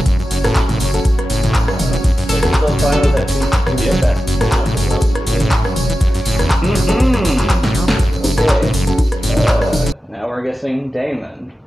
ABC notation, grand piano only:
X:1
M:4/4
L:1/16
Q:"Swing 16ths" 1/4=121
K:F#m
V:1 name="Grand piano"
z3 [CFA] z3 [CFA] z8 | z3 [CFA] z3 [CFA] z8 | z3 [CFA] z3 [CFA] z8 | z6 z [CFA] z6 z [CFA] |
z3 [CFA] z3 [CFA] z8 |]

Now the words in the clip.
D. Um, but you're still fine with that two years Yep. sabbatical. Yeah, he loves his D. Hmm. Okay. Uh, now we're guessing Damon.